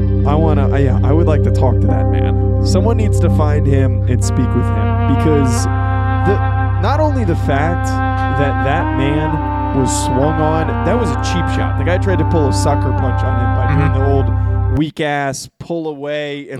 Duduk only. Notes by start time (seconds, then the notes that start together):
4.20 A#3
5.58 C4
7.44 C4
8.81 D#4
9.29 D4
10.22 C4
10.67 A#3
11.14 C4
12.06 D4
12.99 C4